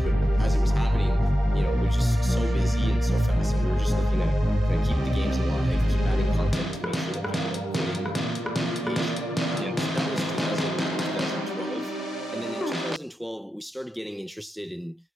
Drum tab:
HH |----------------|----------------|----------------|----------------|
SD |----------------|----------------|----------------|----------------|
T1 |----------------|----------------|----------------|----------------|

HH |x-x-x-x-x-x-x-x-|x-x-x-x-x-x-x-x-|x-x-x-x-x-x-x-x-|----------------|
SD |o--ro--ro---o--r|o--ro--ro---o---|o-o-o-o-o-o-o-o-|-------------o-o|
T1 |----------------|----------------|----------------|------------o---|